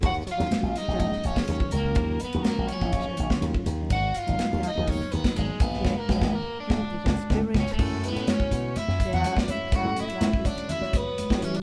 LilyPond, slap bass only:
\new Staff \with { instrumentName = "Slap bass" } { \clef bass \time 4/4 \key ees \minor \tempo 4 = 124 ees,8 r16 ees,16 r16 bes,,16 r16 bes,,8 r16 bes,,16 r16 ees,16 r16 des,8 | ees,8 r16 ees,16 r16 bes,,16 r16 bes,,8 r16 bes,,16 r16 ees,16 r16 ees,8 | aes,,8 r16 aes,,16 r16 ees,16 r16 ees,8 r16 ees,16 r16 aes,,16 r16 bes,,8 | bes,,16 r16 bes,,16 bes,,16 r8. bes,,16 r8 des,16 r16 des,16 r16 des,16 r16 |
\key fis \minor fis,8. a,16 fis8 b,8 r16 fis,16 r16 e,16 fis8 fis8~ | fis16 a,8 r16 a,16 r16 fis8 r16 fis4 a,16 e8 | }